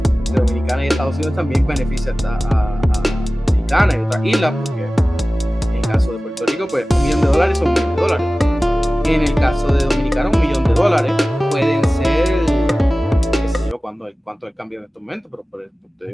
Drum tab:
CC |----------------|----------------|----------------|----------------|
HH |x-x-x-x-x--x--x-|x-x-x-x----x--x-|x-x-x-x-x--x--x-|x-x-x-x----x--o-|
SD |--------o-------|------------o---|--------o-------|------------o---|
BD |o--o----------o-|-------o--o-----|o--o----------o-|-------o--------|

CC |x---------------|----------------|----------------|----------------|
HH |x-x-x-x-x--x--x-|x-x-x-x----x--x-|x-x-x-x-x--x--x-|x-x-x-x----x--o-|
SD |--------o-----r-|------------o-r-|--------o-----r-|------r-----o-r-|
BD |o--o----------o-|-------o--o-----|o--o----------o-|-------o--o-----|